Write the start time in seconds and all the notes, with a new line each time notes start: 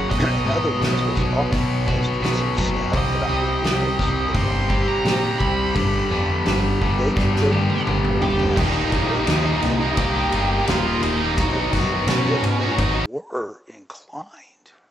Already playing: F#3 A#3 C#4 F#4
0.10 B1 B2 F#3 B3 D#5, kick, open hi-hat
0.46 G#2 B2 F#3 B3
0.80 B1 B2 F#3 B3, snare, open hi-hat
1.15 B1 B2 F#3 B3, kick
1.52 B2 F#3 B3 D#4, kick, open hi-hat
1.86 B2 F#3 B3 F#4, kick
2.22 B1 B2 F#3 B3, snare, open hi-hat
2.57 F#1 B2 F#3 B3, kick
2.93 C2 C3 G3 C4, kick, open hi-hat
2.97 D#5
3.29 C2 C3 G3 C4
3.63 C2 C3 G3 C4, snare, open hi-hat
3.99 C2 C3 G3 C4, kick
4.34 G1 C3 G3 C4 D#4 C6, kick, open hi-hat
4.68 C3 G3 C4 G4, kick
4.88 A#5
5.04 A#2 C3 G3 C4, snare, open hi-hat
5.39 C2 C3 G3 C4 B5, kick
5.74 G1 G2 D3 G3, kick, open hi-hat
6.10 F2 G2 D3 G3 B3
6.45 G1 G2 D3 G3, snare, open hi-hat
6.81 G1 G2 D3 G3 B3, kick
7.16 G2 D3 G3 D4, kick, snare
7.36 snare
7.52 G2 D3 G3 G4, high tom
7.70 high tom
7.87 G1 G2 D3 G3 B3, mid tom
8.05 mid tom
8.22 F1 G2 D3 G3 G4 G5, floor tom
8.39 floor tom
8.57 D#1 D#2 A#2 D#3 G3 A#3 D#4 D#5, kick, crash
8.75 D#3 G3 A#3 D#4
8.92 A#1 D#3 G3 A#3 D#4, kick, ride
9.27 D#2 A#2 D#3 G3 A#3 D#4, snare, ride
9.45 D#3 G3 A#3 D#4
9.62 C2, muted overdriven electric guitar stroke, muted distorted electric guitar stroke, snare, ride
9.80 D#3 G3 A#3 D#4
9.97 C2 D#3 G3 A#3 D#4 G4 G5, kick, ride
10.15 D#3 G3 A#3 D#4
10.32 G1 D#3 G3 A#3 D#4, ride
10.67 D#1 D#2 A#2 D#3 G3 A#3 D#4 F4 F5, snare, ride
10.86 D#3 G3 A#3 D#4
11.01 D#1 D#3 G3 A#3 D#4 D#5, ride
11.21 D#3 G3 A#3 D#4
11.37 B1 B2 F#3 B3 D#4 F#4, kick, ride
11.55 B3 D#4 F#4
11.72 F#2 F#3 B3 D#4 F#4, kick, snare, ride
12.07 B2 F#3 B3 C#4 D#4 F#4 C#5, snare, ride
12.26 B3 D#4 F#4
12.42 G#2, muted overdriven electric guitar stroke, muted distorted electric guitar stroke, ride
12.61 B3 D#4 F#4
12.78 G#1 F#3 B3 D#4 F#4 D#5, kick, ride
12.96 B3 D#4 F#4